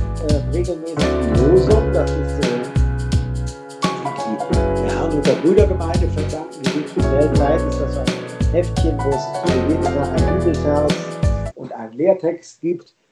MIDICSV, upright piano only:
0, 0, Header, 1, 2, 480
1, 0, Start_track
1, 0, Tempo, 705882
1, 1160, Time_signature, 4, 2, 24, 8
1, 7832, End_track
2, 0, Start_track
2, 0, Title_t, "Upright piano"
2, 0, Program_c, 0, 0
2, 0, Control_c, 0, 64, 127
2, 0, Note_on_c, 0, 52, 86
2, 0, Note_on_c, 0, 59, 80
2, 0, Note_on_c, 0, 66, 80
2, 0, Note_on_c, 0, 68, 80
2, 0, Note_on_c, 0, 74, 100
2, 656, Note_on_c, 0, 50, 89
2, 669, Note_on_c, 0, 60, 80
2, 680, Note_on_c, 0, 64, 78
2, 688, Control_c, 0, 64, 0
2, 689, Note_off_c, 0, 74, 0
2, 690, Note_off_c, 0, 66, 0
2, 690, Note_off_c, 0, 68, 0
2, 692, Note_off_c, 0, 52, 0
2, 692, Note_off_c, 0, 59, 0
2, 692, Note_on_c, 0, 66, 79
2, 705, Note_on_c, 0, 74, 96
2, 793, Control_c, 0, 64, 127
2, 873, Note_off_c, 0, 50, 0
2, 879, Note_off_c, 0, 60, 0
2, 885, Note_off_c, 0, 64, 0
2, 891, Note_off_c, 0, 66, 0
2, 896, Note_on_c, 0, 50, 82
2, 897, Note_off_c, 0, 74, 0
2, 908, Note_on_c, 0, 60, 74
2, 919, Note_on_c, 0, 64, 76
2, 932, Note_on_c, 0, 66, 72
2, 944, Note_on_c, 0, 71, 90
2, 1100, Note_off_c, 0, 50, 0
2, 1106, Note_off_c, 0, 60, 0
2, 1112, Note_off_c, 0, 64, 0
2, 1118, Note_off_c, 0, 66, 0
2, 1124, Note_off_c, 0, 71, 0
2, 1135, Note_on_c, 0, 49, 90
2, 1148, Note_on_c, 0, 61, 79
2, 1160, Note_on_c, 0, 65, 84
2, 1170, Control_c, 0, 64, 0
2, 1172, Note_on_c, 0, 68, 79
2, 1183, Note_on_c, 0, 71, 100
2, 1278, Control_c, 0, 64, 127
2, 1852, Note_off_c, 0, 49, 0
2, 1858, Note_off_c, 0, 61, 0
2, 1864, Note_off_c, 0, 65, 0
2, 1870, Note_off_c, 0, 68, 0
2, 1876, Note_off_c, 0, 71, 0
2, 2602, Note_on_c, 0, 85, 60
2, 2606, Note_on_c, 0, 80, 55
2, 2746, Note_off_c, 0, 85, 0
2, 2748, Note_off_c, 0, 80, 0
2, 2754, Note_on_c, 0, 83, 73
2, 2757, Note_on_c, 0, 77, 57
2, 2836, Note_off_c, 0, 83, 0
2, 2838, Note_off_c, 0, 77, 0
2, 2840, Note_on_c, 0, 80, 72
2, 2844, Note_on_c, 0, 73, 59
2, 2984, Note_off_c, 0, 80, 0
2, 2987, Note_off_c, 0, 73, 0
2, 2993, Note_on_c, 0, 77, 64
2, 2997, Note_on_c, 0, 71, 57
2, 3057, Note_on_c, 0, 54, 83
2, 3070, Note_on_c, 0, 61, 81
2, 3082, Note_on_c, 0, 64, 78
2, 3090, Control_c, 0, 64, 0
2, 3094, Note_on_c, 0, 68, 81
2, 3096, Note_off_c, 0, 71, 0
2, 3106, Note_on_c, 0, 71, 97
2, 3194, Control_c, 0, 64, 127
2, 3221, Note_off_c, 0, 77, 0
2, 3773, Note_off_c, 0, 54, 0
2, 3779, Note_off_c, 0, 61, 0
2, 3785, Note_off_c, 0, 64, 0
2, 3791, Note_off_c, 0, 68, 0
2, 3797, Note_off_c, 0, 71, 0
2, 4735, Note_on_c, 0, 54, 81
2, 4748, Note_on_c, 0, 61, 70
2, 4760, Note_on_c, 0, 64, 71
2, 4772, Note_on_c, 0, 68, 75
2, 4784, Note_on_c, 0, 73, 89
2, 4940, Note_off_c, 0, 54, 0
2, 4946, Note_off_c, 0, 61, 0
2, 4952, Note_off_c, 0, 64, 0
2, 4958, Note_off_c, 0, 68, 0
2, 4964, Note_off_c, 0, 73, 0
2, 4974, Note_on_c, 0, 47, 87
2, 4986, Note_on_c, 0, 59, 81
2, 4999, Note_on_c, 0, 62, 80
2, 5009, Control_c, 0, 64, 0
2, 5011, Note_on_c, 0, 69, 79
2, 5023, Note_on_c, 0, 72, 77
2, 5066, Note_on_c, 0, 73, 94
2, 5067, Note_off_c, 0, 72, 0
2, 5108, Control_c, 0, 64, 127
2, 5692, Note_off_c, 0, 47, 0
2, 5697, Note_off_c, 0, 59, 0
2, 5704, Note_off_c, 0, 62, 0
2, 5710, Note_off_c, 0, 69, 0
2, 5737, Note_off_c, 0, 73, 0
2, 5959, Note_on_c, 0, 78, 61
2, 5963, Note_on_c, 0, 73, 51
2, 6104, Note_off_c, 0, 78, 0
2, 6106, Note_off_c, 0, 73, 0
2, 6113, Note_on_c, 0, 83, 67
2, 6117, Note_on_c, 0, 78, 60
2, 6196, Note_off_c, 0, 83, 0
2, 6198, Note_off_c, 0, 78, 0
2, 6200, Note_on_c, 0, 81, 70
2, 6203, Note_on_c, 0, 76, 56
2, 6345, Note_off_c, 0, 81, 0
2, 6346, Note_off_c, 0, 76, 0
2, 6352, Note_on_c, 0, 78, 65
2, 6355, Note_on_c, 0, 73, 55
2, 6414, Note_on_c, 0, 53, 89
2, 6427, Note_on_c, 0, 60, 81
2, 6438, Note_on_c, 0, 67, 81
2, 6449, Control_c, 0, 64, 0
2, 6450, Note_on_c, 0, 69, 82
2, 6462, Note_on_c, 0, 75, 93
2, 6565, Control_c, 0, 64, 127
2, 6580, Note_off_c, 0, 78, 0
2, 6582, Note_off_c, 0, 73, 0
2, 6632, Note_off_c, 0, 53, 0
2, 6638, Note_off_c, 0, 60, 0
2, 6644, Note_off_c, 0, 67, 0
2, 6650, Note_off_c, 0, 69, 0
2, 6654, Note_on_c, 0, 53, 78
2, 6656, Note_off_c, 0, 75, 0
2, 6667, Note_on_c, 0, 60, 71
2, 6679, Note_on_c, 0, 67, 75
2, 6691, Note_on_c, 0, 69, 72
2, 6703, Note_on_c, 0, 77, 92
2, 6859, Note_off_c, 0, 53, 0
2, 6866, Note_off_c, 0, 60, 0
2, 6872, Note_off_c, 0, 67, 0
2, 6878, Note_off_c, 0, 69, 0
2, 6884, Note_off_c, 0, 77, 0
2, 6894, Note_on_c, 0, 52, 84
2, 6906, Note_on_c, 0, 59, 81
2, 6918, Note_on_c, 0, 66, 80
2, 6927, Control_c, 0, 64, 0
2, 6930, Note_on_c, 0, 68, 81
2, 6943, Note_on_c, 0, 73, 74
2, 6988, Note_off_c, 0, 73, 0
2, 6988, Note_on_c, 0, 74, 96
2, 7058, Control_c, 0, 64, 127
2, 7612, Note_off_c, 0, 52, 0
2, 7617, Note_off_c, 0, 59, 0
2, 7624, Note_off_c, 0, 66, 0
2, 7629, Note_off_c, 0, 74, 0
2, 7630, Note_off_c, 0, 68, 0
2, 7639, Note_on_c, 0, 74, 72
2, 7781, Note_off_c, 0, 74, 0
2, 7791, Note_on_c, 0, 76, 75
2, 7832, Note_off_c, 0, 76, 0
2, 7832, End_track
0, 0, End_of_file